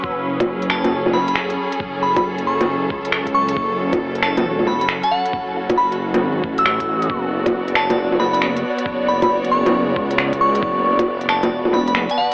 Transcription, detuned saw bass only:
X:1
M:4/4
L:1/16
Q:"Swing 16ths" 1/4=136
K:F#m
V:1 name="Detuned saw bass" clef=bass
F,,,12- F,,,2 z2 | F,,,8- F,,,2 C,,6 | F,,,8 E,,,3 F,,,2 z3 | F,,,8 G,,,2 A,,,6 |
F,,,12- F,,,2 z2 | F,,,8- F,,,2 C,,6 | F,,,8 E,,,3 F,,,2 z3 |]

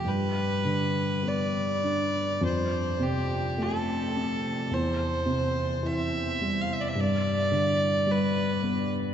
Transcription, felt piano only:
X:1
M:4/4
L:1/8
Q:1/4=53
K:Gmix
V:1 name="Felt piano" clef=bass
G,, D, B, D F,, C, A, C | E,, C, E, G, G,, D, G, B, |]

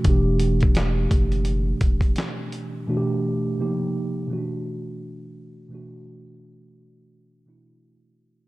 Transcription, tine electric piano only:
X:1
M:4/4
L:1/8
Q:"Swing 16ths" 1/4=85
K:Em
V:1 name="Tine electric piano"
[B,,E,A,DG]8 | [B,,E,A,DFG]2 [C,=F,_B,_EG]2 [=B,,=E,A,^CD^F]4 | [B,,E,A,DF]4- [B,,E,A,DF] [B,,E,A,DE]3 |]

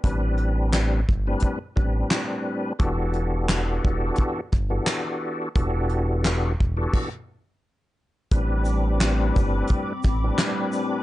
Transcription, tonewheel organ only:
X:1
M:4/4
L:1/16
Q:"Swing 16ths" 1/4=87
K:Ador
V:1 name="Tonewheel organ"
[A,,G,CDB]6 z [A,,G,CDB]2 z [A,,G,CDB]6 | [E,B,DFGA]8- [E,B,DFGA] z2 [E,B,DFGA]4- [E,B,DFGA] | [E,B,DFGA]6 z [E,B,DFGA]2 z6 z | [A,,G,CDB]8- [A,,G,CDB] z2 [A,,G,CDB]4- [A,,G,CDB] |]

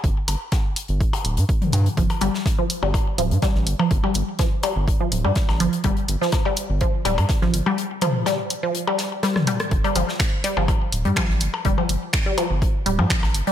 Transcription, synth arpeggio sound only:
X:1
M:4/4
L:1/16
Q:"Swing 16ths" 1/4=124
K:Cdor
V:1 name="Synth arpeggio sound" clef=bass
z16 | F, z G, z2 F, z G, z2 F, z G, z2 F, | z G, z2 F, z G, z2 F, z G, z2 F, z | G, z2 F, z G, z2 F, z G, z2 F, z G, |
z2 F, z G, z2 F, z G, z2 G, z G, z | z G, F, z3 G, F, z3 G, F, z3 | G, F, z3 G, F, z3 G, F, z3 G, |]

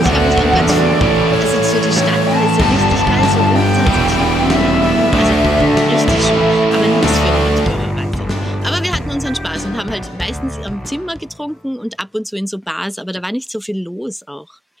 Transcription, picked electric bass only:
X:1
M:4/4
L:1/16
Q:1/4=95
K:Amix
V:1 name="Picked electric bass" clef=bass
D,,2 D,, E,,3 A,,,2 z8 | G,,,2 G,,, G,,,4- G,,, E,,,8 | D,,2 D,, D,3 A,,,2 z4 D,,4 | G,,,3 G,,,4- G,,, E,,,6 B,,, z |
D,,3 B,,,3 A,,,8 A,, z |]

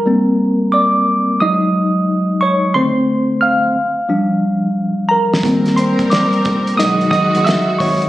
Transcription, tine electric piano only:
X:1
M:4/4
L:1/8
Q:"Swing 16ths" 1/4=89
K:Ablyd
V:1 name="Tine electric piano"
[Bb]2 [dd']2 [ee']3 [_d_d'] | [cc']2 [ff']4 z [Bb]- | [Bb] [cc'] [dd']2 [^d^d'] [dd'] [=e=e'] [_d_d'] |]
V:2 name="Tine electric piano" clef=bass
[G,B,C]4 [_G,A,E] z3 | [D,=A,C]3 z [F,G,D]3 z | [G,B,C]3 z [^F,^G,^D] z3 |]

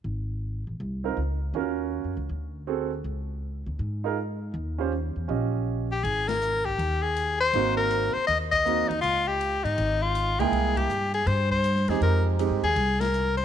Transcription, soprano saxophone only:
X:1
M:4/4
L:1/8
Q:"Swing" 1/4=160
K:Ab
V:1 name="Soprano saxophone"
z8 | z8 | z8 | z6 z G |
A B2 G2 A2 c- | c B2 c e e2 E | F G2 E2 F2 A- | A G2 A c c2 A |
B z2 A2 B2 c |]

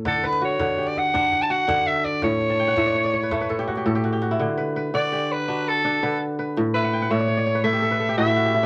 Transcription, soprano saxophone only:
X:1
M:12/8
L:1/16
Q:3/8=111
K:D
V:1 name="Soprano saxophone"
A2 B2 c4- c d f4- f a f4 e2 d2 | c16- c4 z4 | z6 d4 B4 A6 z4 | z2 B4 c6 e6 e6 |]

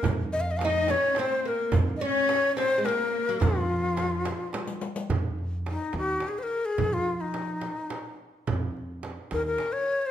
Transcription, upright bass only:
X:1
M:6/8
L:1/8
Q:3/8=71
K:none
V:1 name="Upright bass" clef=bass
F,,4 z2 | F,, z4 z | F,,4 z2 | F,,3 _E,, z2 |
F,4 z2 | F,,3 _E,, z2 |]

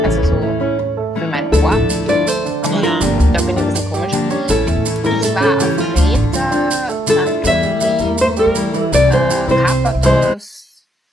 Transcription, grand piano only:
X:1
M:4/4
L:1/8
Q:1/4=162
K:Dm
V:1 name="Grand piano"
[^C,^C]2 [E,E] [C^c]2 [A,A]2 [Dd]- | [Dd] [A,A]2 [F,F] [A,A] [D,D]2 [F,F] | [D,D]2 [F,F] [Dd]2 [G,G]2 [^C^c]- | [^C^c] [A,A]2 [E,E] [A,A] [^C,C]2 [F,F] |
[D,D]2 [F,F] [Dd]2 [A,A]2 [Ee] | z [G,G]2 [B,B]2 [G,G]2 [E,E] | [E,E]2 [G,G]2 [Cc] [Ee]2 [=B,=B] |]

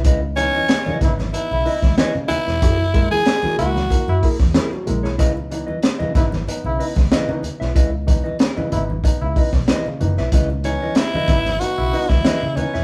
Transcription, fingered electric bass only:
X:1
M:4/4
L:1/16
Q:1/4=93
K:C#dor
V:1 name="Fingered electric bass" clef=bass
C,,3 z3 G,,,2 z B,,, z C,, z C, z E,,, | F,,,3 z3 C,,2 z F,, z E,, z2 A,,, B,,, | C,,3 z3 G,,,2 z B,,, z C,, z C, z B,,, | C,,3 z3 G,,,2 z C,, z B,,, z2 F,,, B,,, |
C,,3 z3 G,,,2 z B,,, z C,, z C, z E,,, |]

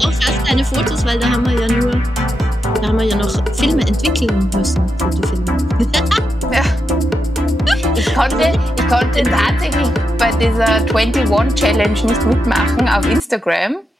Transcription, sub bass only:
X:1
M:4/4
L:1/16
Q:1/4=127
K:Dm
V:1 name="Sub bass" clef=bass
z2 A,,,2 z2 A,, A,,,2 z A,,,2 z2 A,,,2 | z2 A,,,2 z2 A,, A,,,2 z A,,,2 z2 A,,,2 | z2 D,,2 z2 D,,, D,,2 z D,,2 z2 D,,2 | z2 D,,2 z2 D,,, D,,2 z D,,2 z2 D,,2 |
z2 D,,2 z2 D,,, D,,2 z D,,2 z2 D,,2 | z2 D,,2 z2 D,,, D,,2 z D,,2 z2 D,,2 | z2 D,,2 z2 D,,, D,,2 z D,,2 z2 D,,2 |]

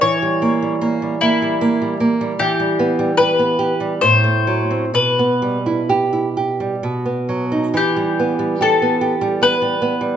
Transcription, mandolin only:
X:1
M:3/4
L:1/8
Q:1/4=74
K:Em
V:1 name="Mandolin"
^c3 E2 z | G2 B2 c2 | B4- B z | G2 A2 B2 |]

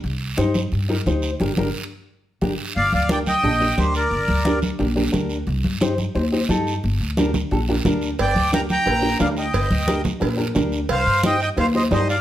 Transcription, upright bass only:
X:1
M:4/4
L:1/8
Q:1/4=177
K:Gm
V:1 name="Upright bass" clef=bass
C,,2 G,,2 G,,2 D,,2 | G,,, G,,, z4 G,,, z | G,,, D,,3 B,,,2 D,,2 | G,,, D,,3 B,,,2 D,,2 |
C,, G,,3 E,,2 G,,2 | G,,, D,,3 B,,,2 D,,2 | G,,, D,,3 B,,,2 D,,2 | G,,, D,,3 B,,,2 D,,2 |
C,, G,,3 E,,2 G,,2 |]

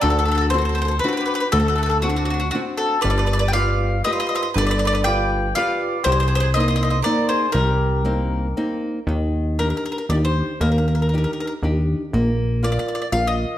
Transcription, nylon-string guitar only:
X:1
M:3/4
L:1/8
Q:"Swing" 1/4=119
K:Cm
V:1 name="Nylon-string guitar"
D,2 [CD^F]2 [CDF]2 | =A,2 [CD^F]2 [CDF]2 | G,2 [FG=B]2 [FGB]2 | D,2 [FG=B]2 [FGB]2 |
C,2 [B,CE]2 [B,CE]2 | G,2 [B,CE]2 [B,CE]2 | [K:Eb] E,2 [DEG]2 [DEG]2 | B,2 [DEG]2 [DEG]2 |
B,2 [FBd]2 [FBf]2 |]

